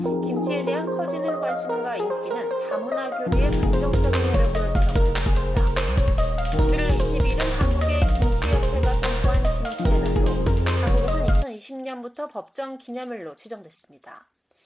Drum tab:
HH |------------------------------------------------|------------------------------------------------|x--x--x-----x-----x--x--x--x--x--x--x-----x-x-x-|x--x--x-----x-----x--x--x--x--x--x--x-----x-x-x-|
CP |------------------------------------------------|------------------------------------------------|------------------------x-----------------------|------x-----------------x-----------------------|
BD |------------------------------------------------|------------------------------------------------|o--------o--------o-----------o-----------o-----|o--------o--------o-----------o--o--------------|

HH |x--x--x-----x-----x--x--x--x--x--x--x-----x-x-x-|x--x--x--x--x-----o--x--x--x--x--x--x-----x-x-x-|x--x--x-----x-----x--x--x--x--x--x--x-----x-x---|
CP |------------------------x-----------------------|------x-----------------x-----------------------|------------------------x-----------------------|
BD |o--------o--------o-----------o-----------o-----|o--------o--------o-----------o--o--------------|o--------o--------o-----------o-----------o-----|